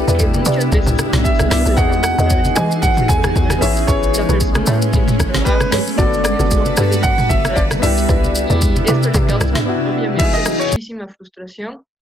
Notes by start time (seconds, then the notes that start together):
Already playing: C3 B3 D4 E4 G4
0.08 E2 E4 B4 D5, high conga, shaker
0.19 kick, shaker
0.34 high conga, shaker
0.45 C3 E4 B4 D5, high conga, shaker
0.61 shaker
0.72 C2, kick, low conga, shaker
0.87 C2, mid tom, shaker
0.98 cross-stick, high conga, shaker
1.13 B1, snare, mid tom, high conga, shaker
1.24 E5, kick, shaker
1.39 C2, cross-stick, high conga, shaker
1.50 C2 E4 B4 D5 E5, cross-stick, snare, open hi-hat, low conga, shaker
1.66 B1, shaker
1.74 E2 E3 B3 D#4 F#4 G#4 D#5 F#5, kick, low conga, shaker
1.79 F#4 G#4
1.93 shaker
2.03 F#5, cross-stick, shaker
2.18 E2 F#4 G#4 D#5, high conga, shaker
2.30 kick, shaker
2.44 high conga, shaker
2.56 E3 F#4 G#4 D#5 G#5, cross-stick, high conga, shaker
2.71 shaker
2.82 F#5, kick, low conga, shaker
2.97 mid tom, shaker
3.08 E2 G#5, kick, high conga, shaker
3.23 cross-stick, high conga, shaker
3.36 E2, kick, shaker
3.50 cross-stick, high conga, shaker
3.59 A1 G#3 A3 B3 C#4 G#4 B4 C#5 E5, open hi-hat, low conga, shaker
3.63 E4 G#4
3.77 shaker
3.87 A1 G#4 B4 C#5, kick, low conga, shaker
4.03 shaker
4.14 shaker
4.29 B1 G#4 B4 C#5, high conga, shaker
4.41 kick, shaker
4.55 cross-stick, high conga, shaker
4.66 A2 G#4 B4 C#5, high conga, shaker
4.82 shaker
4.93 kick, low conga, shaker
5.08 mid tom, shaker
5.20 A1, kick, cross-stick, high conga, shaker
5.34 snare, high conga, shaker
5.45 B4, kick, shaker
5.60 cross-stick, high conga, shaker
5.71 G#4 B4 C#5, cross-stick, snare, open hi-hat, low conga, shaker
5.87 shaker
5.95 G1 G3 A#3 D4 F#4 A4 B4 D5, kick, low conga, shaker
6.00 B3 F#4 A4
6.14 shaker
6.24 D5, cross-stick, shaker
6.39 G1 F#4 A4 B4, high conga, shaker
6.51 kick, shaker
6.65 high conga, shaker
6.77 G2 F#4 A4 B4, cross-stick, high conga, shaker
6.92 shaker
7.03 F#5, kick, low conga, shaker
7.18 mid tom, shaker
7.29 G1 E5, kick, high conga, shaker
7.44 cross-stick, high conga, shaker
7.56 G1 D5, kick, shaker
7.71 cross-stick, high conga, shaker
7.79 C2 C3 B3 D4 E4 B4 D5 E5, open hi-hat, low conga, shaker
7.84 E4 G4
7.98 shaker
8.09 C2 E4 B4 D5, kick, low conga, shaker
8.24 high conga, shaker
8.35 shaker
8.50 E2 E4 B4 D5, high conga, shaker
8.62 kick, shaker
8.76 high conga, shaker
8.88 C3 E4 B4 D5, high conga, shaker
9.03 shaker
9.14 C3, kick, low conga, shaker
9.29 mid tom, shaker
9.41 C2, cross-stick, high conga, shaker
9.55 snare, mid tom, high conga, shaker
9.65 B3 D4 E4 F#4
10.16 E2 E3 B3 D#4 F#4 G#4 E5, kick, crash, shaker
10.22 F#4 G#4
10.33 D#5, shaker
10.46 cross-stick, shaker
10.59 C#5, shaker
10.72 kick, shaker